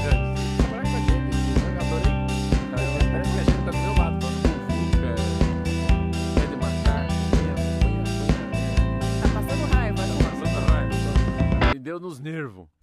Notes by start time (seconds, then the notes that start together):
Already playing: F#3 B3 D4
0.11 C2 G3, kick, closed hi-hat
0.35 G3, open hi-hat
0.59 C4, kick, snare, closed hi-hat
0.84 C2 D4, open hi-hat
1.08 C2 C4, kick, closed hi-hat
1.32 C2 G3, open hi-hat
1.56 C2 C4, kick, snare, closed hi-hat
1.80 C2 D4, open hi-hat
2.03 C2 G3, kick, closed hi-hat
2.28 G3, open hi-hat
2.52 C4, kick, snare, closed hi-hat
2.76 C2 D4, open hi-hat
3.00 C2 C4, kick, closed hi-hat
3.24 C2 G3, open hi-hat
3.48 C2 C4, kick, snare
3.72 C2 D4, open hi-hat
3.96 E2 G3, kick, closed hi-hat
4.21 G3, open hi-hat
4.45 B3, kick, snare, closed hi-hat
4.69 E2 E4, open hi-hat
4.93 E2 B3, kick, closed hi-hat
5.17 E2 G3, open hi-hat
5.41 E2 B3, kick, snare, closed hi-hat
5.65 E2 E4, open hi-hat
5.89 E2 G3, kick, closed hi-hat
6.13 G3, open hi-hat
6.37 B3, kick, snare, closed hi-hat
6.61 E2 E4, open hi-hat
6.84 E2 A3, kick, closed hi-hat
6.97 B3
7.09 E2 G3, open hi-hat
7.33 E2 B3, kick, snare, closed hi-hat
7.57 E2 E4, open hi-hat
7.81 A1 G3, kick, closed hi-hat
8.05 G3, open hi-hat
8.29 C4, kick, snare, closed hi-hat
8.53 A1 E4, open hi-hat
8.77 A1 C4, kick, closed hi-hat
9.01 A1 G3, open hi-hat
9.24 A1 C4, kick, snare, closed hi-hat
9.48 A1 E4, open hi-hat
9.72 A1 G3, kick, closed hi-hat
9.96 G3, open hi-hat
10.20 C4, kick, snare, closed hi-hat
10.45 A1 E4, open hi-hat
10.68 A1 C4, kick, closed hi-hat
10.91 A1 G3, open hi-hat
11.15 A1 C4, kick, snare
11.28 high tom
11.38 A1 E4, mid tom
11.52 floor tom
11.62 E1 E2 B2 E3 G3 B3 D4 E4 G4, kick, crash